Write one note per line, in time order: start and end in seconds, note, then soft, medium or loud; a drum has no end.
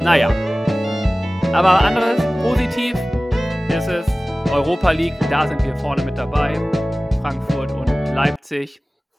0.00 0.29 E2 loud
0.00 0.11 F#2 medium
0.00 0.28 G#3 medium
0.00 0.30 B3 medium
0.00 0.27 E4 medium
0.00 0.28 G#4 medium
0.00 0.28 B4 medium
0.00 0.29 B4 medium
0.00 0.30 E5 medium
0.09 0.30 G#2 medium
0.09 0.29 D5 loud
0.28 0.66 A2 loud
0.28 0.64 A2 medium
0.28 0.86 A3 medium
0.28 0.49 G#4 medium
0.28 0.55 B4 medium
0.28 0.48 C#5 loud
0.28 1.81 E5 medium
0.28 kick loud
0.28 open hi-hat medium
0.46 1.79 A4 medium
0.46 0.67 D5 medium
0.55 1.80 C#5 medium
0.65 1.04 G#2 medium
0.65 1.02 E3 medium
0.65 1.61 C#4 medium
0.65 1.03 E4 medium
0.65 1.03 A4 medium
0.65 1.04 C#5 medium
0.65 0.85 E5 loud
0.65 snare loud
0.65 open hi-hat medium
0.84 1.79 A3 medium
0.84 1.05 F5 loud
1.04 1.39 E2 medium
1.04 1.42 F#2 loud
1.04 1.24 E5 loud
1.04 kick loud
1.04 open hi-hat medium
1.23 1.81 E4 medium
1.23 1.44 A4 medium
1.42 1.80 E2 loud
1.42 1.77 E3 medium
1.42 1.78 E4 medium
1.42 1.79 A4 medium
1.42 1.61 C#5 medium
1.42 1.79 C#5 medium
1.42 snare loud
1.42 open hi-hat medium
1.61 1.79 C#4 medium
1.61 1.81 E5 loud
1.79 1.98 D2 loud
1.79 2.15 D3 medium
1.79 2.18 A3 medium
1.79 2.37 D4 medium
1.79 2.18 F#4 medium
1.79 2.55 A4 medium
1.79 2.01 C#5 medium
1.79 2.08 E5 medium
1.79 1.98 F#5 loud
1.79 kick loud
1.79 open hi-hat soft
1.99 2.55 D5 medium
1.99 2.19 E5 loud
1.99 muted fingered electric bass stroke soft
2.08 2.56 F#5 medium
2.17 2.55 D#2 loud
2.17 2.53 A3 medium
2.17 2.54 F#4 medium
2.17 2.55 F#4 medium
2.17 2.54 A4 medium
2.17 2.36 D5 medium
2.17 2.55 D5 medium
2.17 snare loud
2.17 open hi-hat medium
2.36 2.55 D4 medium
2.36 2.57 C#5 loud
2.55 2.74 E2 medium
2.55 2.91 E2 medium
2.55 3.13 B3 medium
2.55 2.80 A4 medium
2.55 3.13 B4 medium
2.55 3.32 E5 medium
2.55 3.32 F#5 medium
2.55 kick loud
2.55 open hi-hat soft
2.76 muted fingered electric bass stroke soft
2.80 3.31 B4 medium
2.94 3.12 B1 loud
2.94 3.29 E3 medium
2.94 3.30 F#4 medium
2.94 3.30 B4 medium
2.94 3.31 E5 medium
2.94 snare medium
3.14 3.30 B3 medium
3.14 floor tom medium
3.31 3.91 A1 loud
3.31 3.66 A2 medium
3.31 3.89 A3 medium
3.31 4.82 A4 medium
3.31 3.52 C5 loud
3.31 4.82 C#5 medium
3.31 4.83 E5 medium
3.31 kick medium
3.31 closed hi-hat medium
3.50 3.71 E5 medium
3.50 closed hi-hat medium
3.69 4.04 E3 medium
3.69 4.64 C#4 medium
3.69 4.05 A4 medium
3.69 4.06 C#5 medium
3.69 4.06 E5 loud
3.69 3.88 G5 medium
3.69 snare loud
3.69 closed hi-hat medium
3.89 4.82 A3 medium
3.89 4.09 E5 medium
3.89 closed hi-hat medium
4.07 4.66 E1 medium
4.07 4.42 E2 medium
4.07 4.44 G5 medium
4.07 kick loud
4.07 closed hi-hat medium
4.27 5.79 E4 medium
4.27 closed hi-hat medium
4.45 4.80 E3 medium
4.45 4.81 A4 medium
4.45 4.82 C#5 medium
4.45 4.64 E5 medium
4.45 4.82 E5 medium
4.45 snare loud
4.45 closed hi-hat medium
4.64 4.82 C#4 medium
4.64 5.38 E5 medium
4.64 closed hi-hat medium
4.83 5.13 E1 medium
4.83 5.18 E2 medium
4.83 5.41 G#3 medium
4.83 kick loud
4.83 closed hi-hat medium
5.02 closed hi-hat medium
5.20 5.54 D2 medium
5.20 5.56 E3 medium
5.20 6.17 B3 medium
5.20 5.56 G#4 medium
5.20 5.41 A4 medium
5.20 5.57 B4 medium
5.20 5.47 C#5 medium
5.20 5.57 E5 medium
5.20 6.35 E5 medium
5.20 snare loud
5.20 closed hi-hat medium
5.41 6.34 G#3 medium
5.41 6.34 G#4 medium
5.41 closed hi-hat medium
5.47 6.34 B4 medium
5.59 5.92 C#2 medium
5.59 5.94 B2 medium
5.59 kick loud
5.59 closed hi-hat medium
5.78 6.34 G#4 medium
5.78 closed hi-hat medium
5.96 6.30 B1 medium
5.96 6.32 E3 medium
5.96 6.32 G#4 medium
5.96 6.33 B4 medium
5.96 6.33 E5 medium
5.96 snare loud
5.96 closed hi-hat medium
6.16 6.36 B3 medium
6.16 closed hi-hat medium
6.35 6.65 A1 loud
6.35 6.70 A2 medium
6.35 6.72 E3 medium
6.35 6.92 A3 medium
6.35 6.72 C#4 medium
6.35 7.30 E4 medium
6.35 6.56 G#4 medium
6.35 6.62 B4 medium
6.35 7.87 E5 medium
6.35 kick medium
6.35 closed hi-hat medium
6.54 7.86 A4 medium
6.54 closed hi-hat medium
6.62 7.86 C#5 medium
6.73 7.06 A1 medium
6.73 7.07 E3 medium
6.73 7.68 C#4 medium
6.73 7.09 A4 medium
6.73 7.09 C#5 medium
6.73 7.09 E5 medium
6.73 snare loud
6.73 closed hi-hat medium
6.92 7.88 A3 medium
6.92 closed hi-hat medium
7.11 7.43 B1 medium
7.11 7.46 E2 medium
7.11 kick medium
7.11 closed hi-hat medium
7.30 7.87 E4 medium
7.30 closed hi-hat medium
7.48 7.81 C#2 medium
7.48 7.83 E3 medium
7.48 7.84 A4 medium
7.48 7.85 C#5 medium
7.48 7.85 E5 medium
7.48 snare loud
7.48 closed hi-hat medium
7.69 7.85 C#4 medium
7.69 closed hi-hat medium
7.87 8.36 D2 loud
7.87 8.21 D3 medium
7.87 8.25 A3 medium
7.87 8.36 D4 medium
7.87 8.25 F#4 medium
7.87 8.36 A4 medium
7.87 8.08 C#5 medium
7.87 8.36 F#5 medium
7.87 kick loud
7.87 closed hi-hat medium
8.06 8.36 D5 medium
8.06 closed hi-hat medium
8.24 8.36 A3 medium
8.24 8.36 F#4 medium
8.24 8.36 A4 medium
8.24 8.36 D5 medium
8.24 8.36 F#5 loud
8.24 snare loud
8.24 closed hi-hat medium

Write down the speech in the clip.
Naja, aber anderes, positiv ist es Europa League, da sind wir vorne mit dabei. Frankfurt und Leipzig,